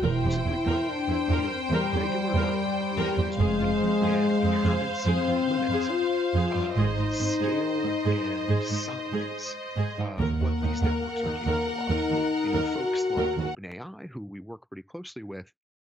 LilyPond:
<<
  \new Staff \with { instrumentName = "Violin section" } { \time 4/4 \key aes \mixolydian \tempo 4 = 71 g''1 | f''1 | ees''2.~ ees''8. r16 | ges''1 | }
  \new Staff \with { instrumentName = "Violin section" } { \time 4/4 \key aes \mixolydian c''1 | c''1 | c''2.~ c''8. r16 | bes'1 | }
  \new Staff \with { instrumentName = "Viola section" } { \time 4/4 \key aes \mixolydian bes'16 g'16 e'16 bes'16 r16 e'16 bes'16 r16 bes'16 g'16 r16 bes'16 r8 bes'16 g'16 | aes'16 f'16 c'16 aes'16 r16 c'16 aes'16 r16 aes'16 f'16 r16 aes'16 r8 aes'16 f'16 | aes'16 ees'16 c'16 aes'16 r16 c'16 aes'16 r16 aes'16 ees'16 r16 aes'16 r8 aes'16 ees'16 | bes'16 ges'16 ees'16 bes'16 r16 ees'16 bes'16 r16 bes'16 ges'16 r16 bes'16 r8 bes'16 ges'16 | }
  \new Staff \with { instrumentName = "French horn section" } { \time 4/4 \key aes \mixolydian e'4 d'8. c'16 g2 | aes2 c'4 f'4 | ees'2. r4 | bes2 ees'4 ges'8. ges'16 | }
  \new Staff \with { instrumentName = "Cello section" } { \clef bass \time 4/4 \key aes \mixolydian e,16 e,16 e,16 e,16 r16 e,16 e,16 r16 e,16 e,16 r16 e,16 r8 e,16 e,16 | f,16 f,16 f,16 f,16 r16 f,16 f,16 r16 f,16 f,16 r16 f,16 r8 f,16 f,16 | aes,16 aes,16 aes,16 aes,16 r16 aes,16 aes,16 r16 aes,16 aes,16 r16 aes,16 r8 aes,16 aes,16 | ees,16 ees,16 ees,16 ees,16 r16 ees,16 ees,16 r16 ees,16 ees,16 r16 ees,16 r8 ees,16 ees,16 | }
  \new Staff \with { instrumentName = "Double bass section" } { \clef bass \time 4/4 \key aes \mixolydian e,,16 r2. r8. | f,,16 r2. r8. | aes,,16 r2. r8. | ees,16 r2. r8. | }
>>